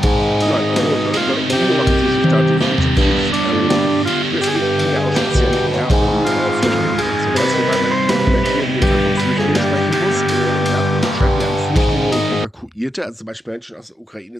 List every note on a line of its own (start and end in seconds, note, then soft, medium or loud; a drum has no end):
0.03 0.51 G#2 loud
0.03 1.12 G#2 loud
0.03 1.12 D#3 medium
0.03 1.13 G#3 medium
0.03 1.13 C4 loud
0.03 kick loud
0.03 ride loud
0.07 1.13 D#4 loud
0.07 1.12 G#4 loud
0.40 1.17 D#4 medium
0.40 ride medium
0.59 0.75 G#2 medium
0.76 1.09 B2 medium
0.76 snare loud
0.76 ride loud
1.14 1.50 G#2 medium
1.14 1.50 D#3 medium
1.14 1.49 G#3 medium
1.14 1.49 C4 medium
1.14 1.49 D#4 medium
1.14 1.32 F4 medium
1.14 1.48 G#4 medium
1.14 snare soft
1.14 ride medium
1.50 1.66 C3 medium
1.50 2.58 C3 medium
1.50 2.59 G3 medium
1.50 2.59 C4 medium
1.50 2.60 D#4 medium
1.50 2.57 G4 loud
1.50 ride loud
1.54 2.59 G4 medium
1.69 2.00 D#3 medium
1.87 kick medium
1.87 ride medium
2.24 2.55 C3 medium
2.24 high tom medium
2.61 2.77 C3 medium
2.61 2.96 C3 medium
2.61 2.96 G3 medium
2.61 2.96 C4 medium
2.61 2.95 D#4 medium
2.61 2.95 G4 medium
2.61 snare medium
2.78 floor tom loud
2.96 3.28 G2 loud
2.96 4.05 G2 medium
2.96 4.05 D3 loud
2.96 4.05 G3 loud
2.96 4.06 B3 loud
2.96 kick loud
2.96 crash medium
3.01 4.06 D4 loud
3.01 4.06 G4 loud
3.33 4.02 D4 medium
3.33 ride medium
3.51 3.67 F2 medium
3.69 4.01 G3 loud
3.69 snare loud
3.69 ride loud
4.05 5.16 B3 medium
4.05 5.15 D4 medium
4.05 4.22 F4 medium
4.05 5.15 G4 medium
4.05 ride medium
4.10 5.14 G2 medium
4.10 5.16 D3 medium
4.10 5.16 G3 medium
4.41 4.49 G4 loud
4.41 ride medium
4.47 4.56 G#4 medium
4.55 4.98 G4 loud
4.62 5.24 G2 medium
4.79 ride medium
4.95 5.16 G#4 medium
5.15 5.87 G2 medium
5.15 5.88 D3 medium
5.15 5.88 G3 medium
5.15 5.88 B3 medium
5.15 5.89 D4 medium
5.15 5.67 G4 loud
5.15 snare loud
5.15 ride loud
5.19 5.89 G4 medium
5.35 5.82 B2 medium
5.35 kick medium
5.53 ride medium
5.72 snare soft
5.88 6.97 G#2 medium
5.88 6.37 G#2 loud
5.88 6.97 D#3 loud
5.88 6.98 G#3 loud
5.88 6.98 C4 loud
5.88 6.98 D#4 loud
5.88 kick loud
5.88 ride medium
5.93 6.97 G#4 loud
6.25 7.01 F4 medium
6.25 ride medium
6.44 6.60 G#2 medium
6.62 6.94 F2 medium
6.62 snare loud
6.62 ride loud
6.98 7.34 D#3 medium
6.98 7.35 G#3 medium
6.98 7.34 C4 medium
6.98 7.34 D#4 medium
6.98 7.37 G#4 medium
6.98 7.33 G#4 medium
6.98 ride medium
7.03 7.35 G#2 medium
7.34 8.43 C3 medium
7.34 7.51 C3 loud
7.34 8.43 G3 medium
7.34 8.44 C4 medium
7.34 8.44 D#4 medium
7.34 8.43 G4 loud
7.34 7.93 B4 loud
7.34 ride loud
7.53 7.85 D#3 loud
7.72 ride medium
7.91 8.10 C5 loud
8.09 8.40 C3 medium
8.09 8.60 B4 loud
8.09 snare loud
8.09 ride loud
8.27 kick medium
8.44 8.61 C3 medium
8.44 8.81 G3 medium
8.44 8.80 C4 medium
8.44 8.80 D#4 medium
8.44 8.79 G4 loud
8.44 ride medium
8.48 8.81 C3 medium
8.81 9.89 G2 medium
8.81 9.13 G2 loud
8.81 9.89 D3 medium
8.81 9.90 G3 loud
8.81 9.90 B3 loud
8.81 9.90 D4 loud
8.81 9.20 G4 loud
8.81 9.90 G4 loud
8.81 kick loud
8.81 ride loud
9.17 9.37 B4 medium
9.17 ride medium
9.37 9.53 F2 medium
9.37 9.56 G#4 medium
9.37 snare soft
9.55 9.87 G3 loud
9.55 9.92 G4 medium
9.55 snare loud
9.55 ride loud
9.74 snare soft
9.91 11.00 G2 medium
9.91 11.01 D3 medium
9.91 11.00 G3 medium
9.91 11.00 B3 medium
9.91 11.00 D4 medium
9.91 10.99 G4 loud
9.91 10.99 G4 medium
9.91 ride medium
10.10 snare soft
10.29 ride medium
10.46 11.09 G2 medium
10.66 ride medium
11.01 11.73 G2 medium
11.01 11.73 D3 medium
11.01 11.73 G3 medium
11.01 11.74 B3 medium
11.01 11.74 D4 loud
11.01 11.75 G4 medium
11.01 snare loud
11.01 ride medium
11.20 11.67 G2 medium
11.20 kick medium
11.40 ride medium
11.76 12.45 G#2 loud
11.76 12.22 G#2 loud
11.76 12.45 D#3 loud
11.76 12.45 G#3 loud
11.76 12.45 C4 medium
11.76 12.45 D#4 loud
11.76 12.45 G#4 loud
11.76 kick loud
11.76 ride loud
12.12 12.45 D#4 medium
12.12 ride medium
12.31 12.45 G#2 medium